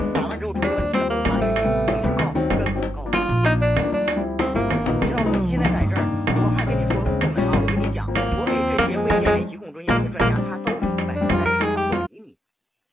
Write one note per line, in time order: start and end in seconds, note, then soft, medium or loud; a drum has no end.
0.00 0.73 D#2 medium
0.00 0.19 G#3 medium
0.00 0.19 B3 medium
0.00 0.20 D4 medium
0.00 high conga medium
0.15 low bongo medium
0.15 high conga medium
0.15 low timbale medium
0.15 claves medium
0.31 high bongo medium
0.31 high conga soft
0.47 high conga soft
0.54 0.82 F3 medium
0.54 0.82 G3 medium
0.54 0.83 C4 medium
0.62 0.92 D4 medium
0.62 high bongo medium
0.62 high conga medium
0.62 high timbale medium
0.62 low timbale medium
0.62 claves medium
0.78 1.22 D#2 medium
0.78 high conga soft
0.93 1.21 F3 medium
0.93 1.21 G3 medium
0.93 1.22 C4 medium
0.93 1.09 C4 loud
0.93 high bongo medium
0.93 high conga soft
0.93 high timbale medium
1.10 1.39 A#3 medium
1.10 high conga soft
1.25 1.98 A1 medium
1.25 high bongo medium
1.25 low bongo medium
1.25 high conga medium
1.25 high timbale medium
1.25 low timbale medium
1.25 claves medium
1.32 1.55 F3 medium
1.32 1.55 G3 medium
1.32 1.55 C4 medium
1.41 2.31 A3 medium
1.41 high conga medium
1.56 high bongo medium
1.56 high conga soft
1.56 high timbale medium
1.56 claves medium
1.64 1.92 C3 medium
1.64 1.92 G3 medium
1.64 1.92 B3 medium
1.73 high conga soft
1.88 high bongo soft
1.88 high conga medium
1.88 high timbale medium
1.88 low timbale medium
2.03 2.48 D2 loud
2.03 2.19 C3 medium
2.03 2.20 G3 medium
2.03 2.20 B3 medium
2.03 high bongo soft
2.03 high conga soft
2.19 high bongo medium
2.19 high conga soft
2.19 low conga medium
2.19 high timbale medium
2.19 claves medium
2.35 2.63 D#3 loud
2.35 2.63 F#3 medium
2.35 2.63 C4 loud
2.35 high bongo soft
2.35 high conga soft
2.35 low conga medium
2.50 3.24 G1 medium
2.50 high bongo medium
2.50 low bongo medium
2.50 high conga medium
2.50 high timbale medium
2.50 low timbale medium
2.66 high bongo soft
2.66 high conga medium
2.66 high timbale medium
2.66 claves medium
2.75 2.82 D#3 medium
2.75 2.83 F#3 medium
2.75 2.83 C4 medium
2.82 high bongo medium
2.82 high conga soft
2.98 high conga soft
3.05 3.33 F3 medium
3.05 3.33 A#3 medium
3.05 3.33 D4 medium
3.13 3.43 F4 medium
3.13 high bongo medium
3.13 high conga medium
3.13 high timbale medium
3.13 low timbale medium
3.13 claves medium
3.29 3.73 A#1 loud
3.29 high conga soft
3.44 3.72 F3 medium
3.44 3.72 A#3 medium
3.44 3.72 D4 medium
3.44 3.53 D#4 medium
3.44 high bongo medium
3.44 high conga soft
3.44 high timbale medium
3.61 3.90 D4 medium
3.61 high conga soft
3.76 4.49 D2 medium
3.76 high bongo medium
3.76 low bongo medium
3.76 high conga medium
3.76 high timbale medium
3.76 low timbale medium
3.76 claves medium
3.83 4.06 F3 medium
3.83 4.06 A#3 medium
3.83 4.06 D4 medium
3.92 4.22 D4 medium
3.92 high conga medium
4.08 high bongo medium
4.08 high conga soft
4.08 high timbale loud
4.08 claves medium
4.16 4.43 F3 medium
4.16 4.43 G3 medium
4.16 4.44 C4 medium
4.16 4.44 E4 medium
4.24 high conga soft
4.39 4.54 C4 medium
4.39 high bongo medium
4.39 high conga medium
4.39 high timbale medium
4.39 low timbale medium
4.54 4.84 G1 medium
4.54 4.70 F3 medium
4.54 4.70 G3 medium
4.54 5.14 A#3 medium
4.54 4.70 C4 medium
4.54 4.71 E4 medium
4.54 high bongo medium
4.54 high conga soft
4.71 high bongo medium
4.71 high conga soft
4.71 low conga medium
4.71 high timbale medium
4.71 claves medium
4.86 5.01 A#1 medium
4.86 5.13 F3 medium
4.86 5.14 B3 medium
4.86 5.14 D#4 medium
4.86 low bongo loud
4.86 high conga soft
4.86 low conga medium
5.02 5.75 C2 medium
5.02 low bongo medium
5.02 high conga medium
5.02 high timbale medium
5.02 low timbale medium
5.18 low bongo medium
5.18 high conga medium
5.18 high timbale medium
5.18 claves medium
5.25 5.33 F3 medium
5.25 5.33 B3 medium
5.25 5.34 D#4 medium
5.34 high bongo medium
5.34 high conga soft
5.49 high conga soft
5.56 5.84 D#3 medium
5.56 5.85 A#3 medium
5.56 5.85 D4 medium
5.65 high bongo medium
5.65 high conga medium
5.65 high timbale medium
5.65 low timbale medium
5.65 claves medium
5.81 6.24 G2 medium
5.81 high conga soft
5.96 6.24 D#3 medium
5.96 6.24 A#3 medium
5.96 6.24 D4 medium
5.96 high bongo medium
5.96 high conga soft
5.96 high timbale medium
6.12 high conga soft
6.27 7.00 A#1 medium
6.27 high bongo medium
6.27 low bongo medium
6.27 high conga medium
6.27 high timbale medium
6.27 low timbale medium
6.27 claves medium
6.35 6.57 D#3 medium
6.35 6.58 A#3 medium
6.35 6.58 D4 loud
6.43 high conga medium
6.59 high bongo medium
6.59 high conga soft
6.59 high timbale medium
6.59 claves medium
6.66 6.94 C#3 medium
6.66 6.94 G#3 medium
6.66 6.94 C4 medium
6.74 high conga soft
6.90 high bongo medium
6.90 high conga medium
6.90 high timbale medium
6.90 low timbale medium
7.05 7.35 D#2 loud
7.05 7.21 C#3 medium
7.05 7.21 G#3 medium
7.05 7.22 C4 medium
7.05 high bongo soft
7.05 high conga soft
7.21 high bongo medium
7.21 high conga soft
7.21 low conga medium
7.21 high timbale medium
7.21 claves medium
7.37 7.52 A#1 medium
7.37 7.65 F3 loud
7.37 7.65 G3 medium
7.37 7.65 C#4 loud
7.37 high bongo soft
7.37 high conga soft
7.53 8.26 G#1 medium
7.53 high bongo medium
7.53 low bongo medium
7.53 high conga medium
7.53 high timbale medium
7.53 low timbale medium
7.68 high bongo soft
7.68 high conga medium
7.68 high timbale medium
7.68 claves medium
7.76 7.84 F3 medium
7.76 7.84 G3 medium
7.76 7.85 C#4 medium
7.84 high bongo medium
7.84 high conga soft
8.01 high conga soft
8.08 8.35 F3 medium
8.08 8.36 A#3 medium
8.08 8.36 C4 medium
8.15 8.48 A#3 medium
8.15 high bongo medium
8.15 high conga medium
8.15 high timbale medium
8.15 low timbale medium
8.15 claves medium
8.31 8.75 D#2 loud
8.31 high conga soft
8.46 8.74 F3 medium
8.46 8.74 A#3 medium
8.46 8.78 C4 loud
8.46 8.75 C4 medium
8.46 high bongo medium
8.46 high conga soft
8.46 high timbale medium
8.63 high conga soft
8.78 9.08 F2 medium
8.78 8.86 A#3 loud
8.78 high bongo medium
8.78 low bongo medium
8.78 high conga medium
8.78 high timbale loud
8.78 low timbale medium
8.78 claves medium
8.86 9.08 F3 medium
8.86 9.09 A#3 medium
8.86 9.09 C4 medium
8.96 9.10 G#3 medium
9.10 9.22 F2 medium
9.10 9.20 F3 medium
9.10 9.20 G#3 medium
9.10 9.18 G#3 loud
9.10 9.20 C4 medium
9.10 low bongo loud
9.10 high conga medium
9.10 high timbale medium
9.10 claves loud
9.25 9.37 F2 loud
9.25 9.36 F3 loud
9.25 9.36 G#3 medium
9.25 9.34 G#3 loud
9.25 9.36 C4 medium
9.25 low bongo medium
9.25 high conga loud
9.25 high timbale medium
9.25 claves medium
9.87 10.00 A#1 medium
9.87 9.98 F3 loud
9.87 9.98 G#3 loud
9.87 9.98 A#3 loud
9.87 9.97 A#3 medium
9.87 low bongo medium
9.87 high conga medium
9.87 high timbale medium
9.87 claves medium
10.20 10.32 A#1 medium
10.20 10.30 F3 medium
10.20 10.30 G#3 loud
10.20 10.30 A#3 medium
10.20 10.28 A#3 medium
10.20 low bongo medium
10.20 high conga loud
10.20 high timbale medium
10.20 claves medium
10.36 10.69 G3 medium
10.36 10.69 C4 medium
10.36 10.69 D4 medium
10.36 high bongo medium
10.36 high conga soft
10.51 high conga soft
10.67 high bongo medium
10.67 high conga medium
10.67 high timbale medium
10.67 low timbale medium
10.67 claves medium
10.82 11.27 F2 loud
10.82 11.10 G3 medium
10.82 11.10 C4 medium
10.82 11.10 D4 medium
10.82 high conga soft
10.98 high bongo medium
10.98 high conga soft
10.98 high timbale medium
11.15 11.33 D4 medium
11.15 high conga soft
11.21 11.49 G3 medium
11.21 11.49 C4 medium
11.21 11.50 D4 medium
11.29 12.03 F2 medium
11.29 11.45 F4 medium
11.29 high bongo medium
11.29 low bongo medium
11.29 high conga medium
11.29 high timbale medium
11.29 low timbale medium
11.29 claves medium
11.45 11.64 A#4 loud
11.45 high conga medium
11.60 11.94 G3 medium
11.60 11.94 G#3 medium
11.60 11.94 D#4 medium
11.60 11.76 G#4 medium
11.60 high bongo medium
11.60 high conga soft
11.60 high timbale medium
11.60 claves medium
11.77 11.94 G4 medium
11.77 high conga soft
11.92 12.07 F4 medium
11.92 high bongo medium
11.92 high conga medium
11.92 high timbale medium
11.92 low timbale medium